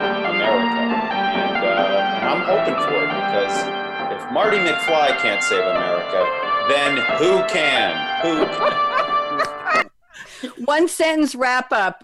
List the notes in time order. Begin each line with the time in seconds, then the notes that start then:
Already playing: G2 D3 G3 G5
0.02 frame drum
0.24 F3 F5, frame drum
0.45 A#3 A#5, frame drum
0.69 A#3
0.89 A3 A5, frame drum
1.11 G3 G5
1.35 G3, frame drum
1.55 F3 F5, frame drum
1.77 G3 G5, frame drum
2.23 F3 F5, frame drum
2.44 E3 E5
2.68 frame drum
2.73 E3
2.78 D3 D5
2.88 F5, frame drum
3.10 G3 G5, frame drum
3.55 frame drum
3.99 frame drum
4.43 G2 D3 F5, frame drum
4.66 frame drum
4.88 G5
5.09 F5, frame drum
5.32 frame drum
5.54 E5
5.76 D5, frame drum
5.99 frame drum
6.21 C5
6.43 D5, frame drum
6.65 frame drum
6.86 F5
7.09 E5, frame drum
7.31 frame drum
7.53 F5
7.75 G5, frame drum
7.98 frame drum
8.20 E5
8.41 D5, frame drum
8.87 frame drum
9.08 frame drum
9.73 G2 D3 F5, frame drum